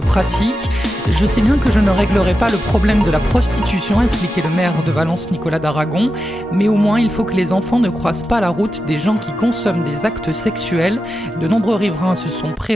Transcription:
Already playing: supersaw synth A#3 F4 G#4 C#5 A#5
0.02 wobble bass A#1, kick, closed hi-hat
0.23 closed hi-hat
0.34 low woodblock
0.43 closed hi-hat
0.64 kick
0.75 closed hi-hat
0.77 closed hi-hat
0.81 snare, closed hi-hat
0.84 closed hi-hat
1.05 kick, closed hi-hat
1.16 low woodblock
1.25 wobble bass F1, closed hi-hat
1.46 kick, closed hi-hat
1.66 wobble bass A#1, supersaw synth G#5, kick, closed hi-hat
1.87 closed hi-hat
1.98 low woodblock
2.08 wobble bass A#1, closed hi-hat
2.28 wobble bass A#1, kick
2.39 closed hi-hat
2.42 closed hi-hat
2.45 snare, closed hi-hat
2.49 closed hi-hat
2.69 kick, closed hi-hat
2.90 wobble bass F1, closed hi-hat
3.01 low woodblock
3.10 closed hi-hat
3.31 wobble bass A#1, kick, closed hi-hat
3.51 closed hi-hat
3.62 low woodblock
3.72 closed hi-hat
3.92 wobble bass F1, kick
4.04 closed hi-hat
4.06 closed hi-hat
4.10 snare, closed hi-hat
4.13 closed hi-hat
4.34 closed hi-hat
4.45 low woodblock
4.54 closed hi-hat, high tom
4.65 high tom
4.75 closed hi-hat, mid tom
4.86 closed hi-hat, mid tom
4.95 supersaw synth D#2 D#3 A#3 F#4 A#4, closed hi-hat
5.16 closed hi-hat
5.36 closed hi-hat
5.68 closed hi-hat
5.71 closed hi-hat
5.74 closed hi-hat
5.77 closed hi-hat
5.98 closed hi-hat
6.18 closed hi-hat
6.39 closed hi-hat
6.60 closed hi-hat
6.80 closed hi-hat
7.01 closed hi-hat
7.32 closed hi-hat
7.35 closed hi-hat
7.39 closed hi-hat
7.42 closed hi-hat
7.62 closed hi-hat
7.83 closed hi-hat
8.03 closed hi-hat
8.24 supersaw synth A#2 D#4 F4 F5, closed hi-hat
8.44 closed hi-hat
8.65 closed hi-hat
8.97 closed hi-hat
8.99 closed hi-hat
9.03 closed hi-hat
9.06 closed hi-hat
9.27 closed hi-hat
9.47 closed hi-hat
9.68 closed hi-hat
9.88 closed hi-hat
10.09 closed hi-hat
10.29 closed hi-hat
10.61 closed hi-hat
10.64 closed hi-hat
10.67 closed hi-hat
10.71 closed hi-hat
10.91 closed hi-hat
11.12 closed hi-hat
11.32 closed hi-hat
11.53 supersaw synth B2 B3 G#4 D#5, closed hi-hat
11.73 closed hi-hat
11.94 closed hi-hat
12.25 closed hi-hat
12.28 closed hi-hat
12.32 closed hi-hat
12.35 closed hi-hat

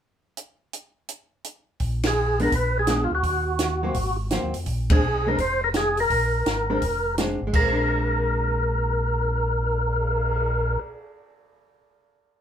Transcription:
0.37 closed hi-hat
0.73 closed hi-hat
1.09 closed hi-hat
1.44 closed hi-hat
1.80 tonewheel organ A#1, kick, open hi-hat
2.03 tonewheel organ G#4, snare, ride
2.39 hollow-body jazz guitar G#3 B3 D4, tonewheel organ A#4, open hi-hat
2.52 tonewheel organ A#1 B4, kick, open hi-hat
2.79 tonewheel organ G#4
2.87 hollow-body jazz guitar G#3 B3 D4, snare, closed hi-hat
3.04 tonewheel organ F4
3.11 tonewheel organ D2 F#4
3.23 tonewheel organ D#2, kick, open hi-hat
3.59 snare, closed hi-hat
3.83 hollow-body jazz guitar F#3 A#3 C4
3.94 tonewheel organ G#1, kick, open hi-hat
4.31 hollow-body jazz guitar F#3 A#3 C4, snare, closed hi-hat
4.43 tonewheel organ D#2
4.54 tonewheel organ F2, open hi-hat
4.66 tonewheel organ A#1, kick, open hi-hat
4.90 hollow-body jazz guitar G#3 C4 D4, tonewheel organ G#4, kick, ride
5.03 tonewheel organ B1
5.27 hollow-body jazz guitar G#3 C4 D4, tonewheel organ A#4
5.38 tonewheel organ F1 C5, kick, open hi-hat
5.64 tonewheel organ A#4
5.74 tonewheel organ G#4, snare, closed hi-hat
5.97 tonewheel organ A#4, open hi-hat
6.10 tonewheel organ A#1, kick, open hi-hat
6.46 tonewheel organ G#1, snare, closed hi-hat
6.70 hollow-body jazz guitar G#3 C4 D4
6.82 tonewheel organ F1, kick, open hi-hat
7.18 hollow-body jazz guitar G#3 C4 D4, snare, closed hi-hat
7.41 tonewheel organ G#1
7.47 hollow-body jazz guitar G#3
7.53 tonewheel organ A#1 A#4, kick, crash
7.61 hollow-body jazz guitar C4
7.72 hollow-body jazz guitar D4
7.77 cymbal swell

